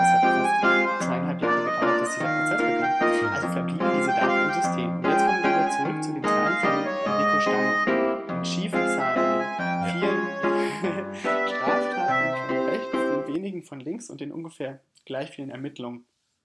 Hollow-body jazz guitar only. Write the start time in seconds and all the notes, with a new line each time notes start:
Already playing: F2
0.23 G#3 C4 F4 G4
0.63 G#3 C4 F4 G4
1.00 F2
1.42 A#3 D4 F4 A#4
1.82 A#3 D4 F4 A#4
2.20 D#3
2.59 A#3 D#4 F4 A#4
3.01 A#3 D#4 F4 A#4
3.42 F2
3.80 G#3 C4 F4 G4
4.21 G#3 C4 F4 G4
4.64 F2
5.04 G#3 C#4 F4 G#4
5.44 G#3 C#4 F4 G#4
5.85 D#3
6.24 G#3 A#3 D#4 G#4
6.63 G3 A#3 D#4 G4
7.06 G#2
7.46 G#3 C4 D#4 G#4
7.87 A#3 C4 E4 G4
8.29 F2
8.73 G#3 C4 F4 G#4
9.16 G#3 C4 F4 G#4
9.59 F2
10.02 G#3 C#4 F4 G#4
10.43 G#3 C#4 F4 G#4
10.84 G2
11.24 B3 D4 G4 B4
11.67 B3 D4 G4 B4
12.08 C3
12.49 C4 E4 G4 C5
12.93 C4 E4 G4 C5